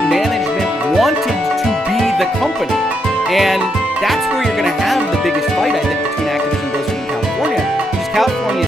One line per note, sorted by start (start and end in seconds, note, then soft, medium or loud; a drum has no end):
0.00 0.11 G2 medium
0.00 0.12 D3 medium
0.00 0.11 B3 medium
0.00 0.11 A4 medium
0.00 0.13 A5 medium
0.00 0.14 A5 loud
0.11 0.25 D3 soft
0.11 0.25 B3 soft
0.11 0.24 D4 medium
0.11 0.24 G4 medium
0.11 0.26 G5 medium
0.11 0.25 G5 medium
0.11 bodhran medium
0.24 0.46 A2 medium
0.24 0.47 F#3 medium
0.24 0.46 A3 medium
0.24 0.45 D4 medium
0.24 0.45 F#4 medium
0.24 0.46 F#5 medium
0.24 0.48 F#5 medium
0.24 bodhran medium
0.46 0.59 F#3 soft
0.46 0.59 A3 soft
0.46 0.59 D4 medium
0.46 0.59 E4 medium
0.46 0.59 E5 medium
0.46 0.58 E5 medium
0.46 bodhran medium
0.59 0.81 A2 medium
0.59 0.82 F#3 medium
0.59 0.81 A3 medium
0.59 0.79 D4 medium
0.59 0.81 E4 medium
0.59 0.96 E5 medium
0.59 0.83 E5 medium
0.59 bodhran medium
0.80 0.93 F#3 soft
0.80 0.94 A3 soft
0.80 0.94 D4 soft
0.80 0.94 F#4 medium
0.80 0.98 F#5 medium
0.80 bodhran medium
0.93 1.16 A2 medium
0.93 1.16 F#3 medium
0.93 1.16 A3 medium
0.93 1.15 D4 medium
0.93 1.14 D4 medium
0.93 1.31 D5 medium
0.93 1.18 D5 medium
0.93 bodhran medium
1.15 1.27 F#3 soft
1.15 1.28 A3 medium
1.15 1.29 D4 medium
1.15 1.29 E4 medium
1.15 1.32 E5 medium
1.15 bodhran medium
1.23 bodhran medium
1.28 1.50 A2 medium
1.28 1.51 F#3 medium
1.28 1.50 A3 medium
1.28 1.49 D4 medium
1.28 1.63 F#4 medium
1.28 1.66 F#5 medium
1.28 1.67 F#5 medium
1.28 bodhran medium
1.50 1.64 F#3 soft
1.50 1.65 A3 soft
1.50 1.64 D4 soft
1.50 bodhran medium
1.64 1.86 A2 medium
1.64 1.86 E3 medium
1.64 1.85 C4 medium
1.64 1.84 E4 medium
1.64 1.87 E5 medium
1.64 1.90 E5 medium
1.64 bodhran medium
1.85 1.98 E3 soft
1.85 1.99 C4 soft
1.85 1.99 E4 medium
1.85 1.98 F#4 medium
1.85 2.00 F#5 medium
1.85 2.01 F#5 medium
1.85 bodhran medium
1.99 2.21 A2 medium
1.99 2.21 E3 medium
1.99 2.21 C4 medium
1.99 2.19 E4 medium
1.99 2.19 G4 medium
1.99 2.24 G5 loud
1.99 2.22 G5 medium
1.99 bodhran medium
2.21 2.33 E3 soft
2.21 2.34 C4 soft
2.21 2.34 E4 soft
2.21 2.34 F#4 medium
2.21 2.33 F#5 medium
2.21 2.36 F#5 medium
2.21 bodhran medium
2.33 2.56 A2 medium
2.33 2.56 E3 medium
2.33 2.56 C4 medium
2.33 2.55 E4 medium
2.33 2.54 E4 medium
2.33 2.55 E5 medium
2.33 2.56 E5 medium
2.33 bodhran medium
2.55 2.69 E3 soft
2.55 2.69 C4 soft
2.55 2.69 E4 medium
2.55 bodhran medium
2.69 2.91 A2 medium
2.69 2.91 E3 medium
2.69 2.91 C4 medium
2.69 2.89 E4 medium
2.69 2.90 A4 medium
2.69 2.92 A5 medium
2.69 2.90 A5 loud
2.69 bodhran medium
2.90 3.04 E3 soft
2.90 3.05 C4 soft
2.90 3.04 E4 medium
2.90 3.04 B4 medium
2.90 3.05 B5 loud
2.90 3.04 B5 medium
2.90 bodhran medium
3.04 3.26 A2 medium
3.04 3.26 E3 medium
3.04 3.26 C4 medium
3.04 3.24 E4 medium
3.04 3.24 C5 medium
3.04 3.27 C6 loud
3.04 3.26 C6 medium
3.04 bodhran medium
3.25 3.38 E3 soft
3.25 3.39 C4 soft
3.25 3.39 E4 medium
3.25 3.38 A4 medium
3.25 3.39 A5 medium
3.25 3.40 A5 loud
3.25 bodhran medium
3.38 3.61 A2 medium
3.38 3.61 E3 medium
3.38 3.61 C4 medium
3.38 3.59 E4 medium
3.38 3.59 B4 medium
3.38 3.61 B5 loud
3.38 3.59 B5 medium
3.38 bodhran medium
3.60 3.74 E3 soft
3.60 3.74 C4 soft
3.60 3.73 E4 soft
3.60 3.74 A4 medium
3.60 3.76 A5 medium
3.60 3.74 A5 medium
3.60 bodhran medium
3.74 3.96 A2 medium
3.74 3.96 E3 medium
3.74 3.97 C4 medium
3.74 3.95 E4 medium
3.74 3.94 C5 medium
3.74 3.94 C6 loud
3.74 3.95 C6 medium
3.74 bodhran medium
3.95 4.10 C4 soft
3.95 4.09 E4 medium
3.95 4.08 C5 medium
3.95 4.10 C6 loud
3.95 4.09 C6 medium
3.95 bodhran medium
3.99 4.10 E3 soft
4.09 4.31 A2 medium
4.09 4.32 E3 medium
4.09 4.32 C4 medium
4.09 4.30 E4 medium
4.09 4.42 A4 medium
4.09 4.43 A5 loud
4.09 4.29 A5 medium
4.09 bodhran medium
4.31 4.45 E3 soft
4.31 4.45 C4 soft
4.31 4.44 E4 medium
4.31 4.45 F#5 medium
4.31 bodhran medium
4.44 4.66 G2 medium
4.44 4.66 D3 medium
4.44 4.66 B3 medium
4.44 4.65 D4 medium
4.44 4.65 E4 medium
4.44 4.66 E5 medium
4.44 4.67 E5 medium
4.44 bodhran medium
4.65 4.78 D3 soft
4.65 4.79 B3 soft
4.65 4.79 D4 medium
4.65 4.78 F#4 medium
4.65 4.79 F#5 medium
4.65 4.80 F#5 medium
4.65 bodhran medium
4.78 5.00 G2 medium
4.78 5.01 D3 medium
4.78 5.00 B3 medium
4.78 4.98 D4 medium
4.78 5.00 G4 medium
4.78 5.02 G5 loud
4.78 5.01 G5 medium
4.78 bodhran medium
5.00 5.12 D3 soft
5.00 5.13 B3 medium
5.00 5.13 D4 medium
5.00 5.07 F#4 medium
5.00 5.07 F#5 medium
5.00 5.06 F#5 medium
5.00 bodhran medium
5.06 5.13 E4 medium
5.06 5.15 E5 medium
5.06 5.14 E5 medium
5.12 5.35 G2 medium
5.12 5.35 D3 medium
5.12 5.35 B3 medium
5.12 5.40 D4 medium
5.12 5.33 D4 medium
5.12 5.39 D5 medium
5.12 5.41 D5 medium
5.12 bodhran medium
5.34 5.48 D3 soft
5.34 5.49 B3 soft
5.34 5.48 D4 medium
5.34 bodhran medium
5.40 5.48 D4 medium
5.40 5.48 D5 medium
5.40 5.49 D5 medium
5.47 5.70 G2 medium
5.47 5.70 D3 medium
5.47 5.70 B3 medium
5.47 5.68 D4 medium
5.47 5.75 F#4 medium
5.47 5.77 F#5 medium
5.47 5.78 F#5 loud
5.47 bodhran medium
5.69 5.83 D3 soft
5.69 5.83 B3 soft
5.69 5.83 D4 soft
5.69 bodhran medium
5.77 5.83 E4 medium
5.77 5.84 E5 medium
5.82 6.04 A2 medium
5.82 6.05 F#3 medium
5.82 6.04 A3 medium
5.82 6.85 D4 medium
5.82 6.02 D4 medium
5.82 6.88 D5 medium
5.82 6.84 D5 medium
5.82 bodhran medium
6.04 6.17 F#3 soft
6.04 6.18 A3 soft
6.04 6.17 D4 medium
6.04 bodhran medium
6.17 6.39 A2 medium
6.17 6.40 F#3 medium
6.17 6.39 A3 medium
6.17 6.37 D4 medium
6.17 bodhran medium
6.39 6.51 F#3 soft
6.39 6.52 A3 medium
6.39 6.52 D4 medium
6.39 bodhran medium
6.51 6.74 A2 medium
6.51 6.75 F#3 medium
6.51 6.74 A3 medium
6.51 6.72 D4 medium
6.51 bodhran medium
6.74 6.87 F#3 soft
6.74 6.88 A3 medium
6.74 6.87 D4 medium
6.74 bodhran medium
6.88 7.10 A2 medium
6.88 7.10 F#3 medium
6.88 7.10 A3 medium
6.88 7.08 D4 loud
6.88 bodhran medium
7.09 7.23 F#3 soft
7.09 7.23 A3 medium
7.09 7.22 D4 medium
7.09 bodhran medium
7.22 7.44 C3 medium
7.22 7.45 E3 medium
7.22 7.44 A3 medium
7.22 7.45 E4 medium
7.22 7.42 E4 medium
7.22 7.49 E5 medium
7.22 bodhran medium
7.44 7.57 E3 soft
7.44 7.58 A3 soft
7.44 7.57 E4 medium
7.44 7.57 F#4 medium
7.44 7.63 F#5 medium
7.44 bodhran medium
7.57 7.79 C3 medium
7.57 7.80 E3 medium
7.57 7.80 A3 medium
7.57 7.78 E4 medium
7.57 7.78 G4 medium
7.57 bodhran medium
7.62 7.84 G5 medium
7.79 7.92 E3 soft
7.79 7.93 A3 medium
7.79 7.92 E4 medium
7.79 7.93 F#4 medium
7.79 7.94 F#5 medium
7.79 bodhran medium
7.92 8.14 C3 medium
7.92 8.15 E3 medium
7.92 8.14 A3 medium
7.92 8.13 E4 medium
7.92 8.20 E5 medium
7.92 bodhran medium
8.14 8.27 E3 soft
8.14 8.28 A3 medium
8.14 8.27 C4 medium
8.14 8.27 E4 soft
8.14 bodhran medium
8.18 8.32 C5 medium
8.27 8.49 C3 medium
8.27 8.50 E3 medium
8.27 8.50 A3 medium
8.27 8.48 B3 medium
8.27 8.48 E4 medium
8.27 8.54 B4 medium
8.27 bodhran medium
8.49 8.62 E3 soft
8.49 8.62 A3 soft
8.49 8.63 C4 medium
8.49 8.62 E4 medium
8.49 8.64 C5 medium
8.49 bodhran medium
8.62 8.67 C3 medium
8.62 8.67 E3 medium
8.62 8.67 A3 medium
8.62 8.67 E4 medium
8.62 bodhran medium